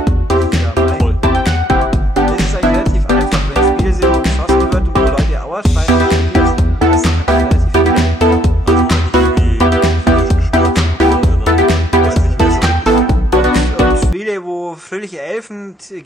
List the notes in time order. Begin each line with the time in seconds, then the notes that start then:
0.07 E2, kick, closed hi-hat
0.30 E2 C4 E4 G4, closed hi-hat
0.42 closed hi-hat
0.53 E2, snare, closed hi-hat
0.77 E2 C4 E4 G4, closed hi-hat
0.88 closed hi-hat
1.00 E2, kick, closed hi-hat
1.23 E2 C4 E4 G4 A5, kick, closed hi-hat
1.35 G5, closed hi-hat
1.46 E2 F#5, snare, closed hi-hat
1.70 F#1 C4 E4 G4, kick, closed hi-hat
1.81 closed hi-hat
1.93 G1, kick, closed hi-hat
2.16 G1 B3 D4 G4, closed hi-hat
2.28 closed hi-hat
2.39 G1, snare, closed hi-hat
2.63 G1 B3 D4 E4, closed hi-hat
2.74 closed hi-hat
2.86 G1, kick, closed hi-hat
3.09 G1 B3 D4 G4, closed hi-hat
3.21 closed hi-hat
3.32 G1, snare, clap, closed hi-hat
3.56 B1 B3 D4 G4, closed hi-hat
3.68 closed hi-hat
3.79 C2, kick, closed hi-hat
4.02 C2 C4 E4 G4, closed hi-hat
4.14 closed hi-hat
4.25 C2, snare, closed hi-hat
4.49 C2 C4 E4 G4, closed hi-hat
4.60 closed hi-hat
4.72 C2, kick, closed hi-hat
4.95 C2 C4 E4 G4, kick, closed hi-hat
5.07 closed hi-hat
5.19 kick, snare
5.65 E2, kick, closed hi-hat, crash
5.88 E2 B3 E4 G4, closed hi-hat
6.00 B3 E4 G4, closed hi-hat
6.12 E2, snare, closed hi-hat
6.35 E2 B3 E4 G4, kick, closed hi-hat
6.46 closed hi-hat
6.58 E2, kick, closed hi-hat
6.81 E2 B3 E4 A4, closed hi-hat
6.93 closed hi-hat
7.05 E2, snare, clap, closed hi-hat
7.28 D2 B3 E4 G4, open hi-hat
7.40 closed hi-hat
7.51 E2, kick, closed hi-hat
7.74 E2 B3 E4 G4, closed hi-hat
7.86 B3 E4 G4, closed hi-hat
7.97 E2, snare, closed hi-hat
8.21 E2 B3 E4 A4, closed hi-hat
8.32 closed hi-hat
8.44 E2, kick, closed hi-hat
8.67 E2 B3 E4 G4, closed hi-hat
8.79 closed hi-hat
8.91 E2, snare, clap, closed hi-hat
9.14 D2 B3 E4 F#4, open hi-hat
9.25 closed hi-hat
9.37 E2, kick, closed hi-hat
9.60 E2 B3 E4 G4, closed hi-hat
9.72 B3 E4 G4, closed hi-hat
9.84 E2, snare, closed hi-hat
10.07 E2 B3 E4 G4, kick, closed hi-hat
10.19 closed hi-hat
10.30 E2, kick, closed hi-hat
10.53 E2 B3 E4 G4, closed hi-hat
10.65 closed hi-hat
10.77 E2, snare, clap, closed hi-hat
11.00 D2 B3 E4 G4, open hi-hat
11.12 closed hi-hat
11.23 E2, kick, closed hi-hat
11.46 E2 B3 E4 A4, closed hi-hat
11.58 B3 E4 G4, closed hi-hat
11.70 E2, snare, closed hi-hat
11.93 E2 B3 E4 G4, closed hi-hat
12.05 closed hi-hat
12.16 E2, kick, closed hi-hat
12.39 E2 B3 E4 A4 B5, kick, closed hi-hat
12.51 closed hi-hat
12.63 E2 G5, snare, clap, closed hi-hat
12.86 A1 B3 E4 A4, open hi-hat
12.98 closed hi-hat
13.09 B1, kick, closed hi-hat
13.32 B1 B3 D4 F#4, closed hi-hat
13.44 B3 D4 F#4, closed hi-hat
13.56 B1, snare, closed hi-hat
13.79 B1 B3 D4 F#4, kick, closed hi-hat
13.90 closed hi-hat
14.02 B1, kick, closed hi-hat